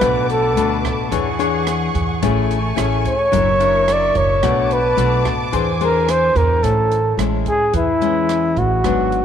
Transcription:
Already playing: B4 D6
0.00 B1 B2 A3 D4 F#4 B4 A5, kick, cross-stick, closed hi-hat
0.30 A4, closed hi-hat
0.56 D2 A3 D4 F#4, closed hi-hat
0.85 kick, cross-stick, closed hi-hat
1.11 E2 E3 D4 G#4 C#5 F#5 C#6, kick, closed hi-hat
1.39 D4 G#4 C#5, closed hi-hat
1.67 cross-stick, closed hi-hat
1.95 E2, kick, closed hi-hat
2.22 A1 A3 C#4 E4 G#4 G#5 C#6, kick, closed hi-hat
2.51 closed hi-hat
2.76 A1 C#4 E4 G#4, cross-stick, closed hi-hat
3.05 C#5, kick, closed hi-hat
3.32 F#1 F#3 D4 E4 A#4 E5 C#6, kick, closed hi-hat
3.60 D4 E4 A#4, closed hi-hat
3.88 cross-stick, closed hi-hat
3.93 D5
4.15 F#1 C#5, kick, closed hi-hat
4.43 B1 B2 A3 D4 F#4 B4 A5 D6, kick, cross-stick, closed hi-hat
4.71 B4, closed hi-hat
4.97 B1 A3 D4 F#4, closed hi-hat
5.25 kick, cross-stick, closed hi-hat
5.52 E2 E3 D4 G#4 C5 G#5, kick, closed hi-hat
5.81 D4 G#4 A#4 C5, closed hi-hat
6.08 C5, cross-stick, closed hi-hat
6.36 E2 A#4, kick, closed hi-hat
6.63 A1 A2 C#4 E4 A4, kick, closed hi-hat
6.91 closed hi-hat
7.18 A1 G#3 C#4 E4, cross-stick, closed hi-hat
7.46 G#4, kick, closed hi-hat
7.73 E2 E3 E4, kick, closed hi-hat
8.01 G#3 C#4 E4, closed hi-hat
8.29 cross-stick, closed hi-hat
8.57 A1 F#4, kick, closed hi-hat
8.84 G#1 G#2 F#3 B3 D4, kick, cross-stick, closed hi-hat
9.12 closed hi-hat

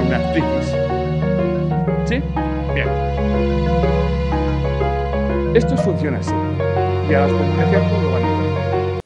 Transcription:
Already playing: D#2 F#4 C#5 D#5
0.24 F#5
0.40 D#4 A#5
0.57 C#3
0.73 A#4 C#5
0.90 F#4 F#5
1.05 D#3
1.22 F#3 A#4 C#5
1.38 F4 C#5
1.55 D#3
1.71 F3 A#4 F#5
1.87 C#2 F4 G#4 B4 C#5
2.36 D#4 G#5
2.53 C#3
2.69 G#4 C#5
2.85 G#4 F5
3.17 G#3 G#4 C#5
3.34 F4 B4
3.50 D#3
3.66 F3 B4 F5
3.83 G#4 C#5
4.32 D#4 G#5
4.48 C#3
4.64 G#4 C#5
4.80 G#4 F5
5.13 G#3 G#4 C#5
5.29 F4 B4
5.46 D#3
5.62 F3 B4 F5
5.78 F#2 F4 A#4 D#5
6.27 D#4 A#5
6.44 C#3
6.60 A#4 C#5
6.76 F#4 F#5
7.09 F#3 A#4 C#5
7.25 F4 C#5
7.42 D#3
7.58 F3 A#4 F#5
7.75 D#5
8.23 D#4 A#5
8.40 C#3
8.56 A#4 C#5
8.72 F#4 F#5

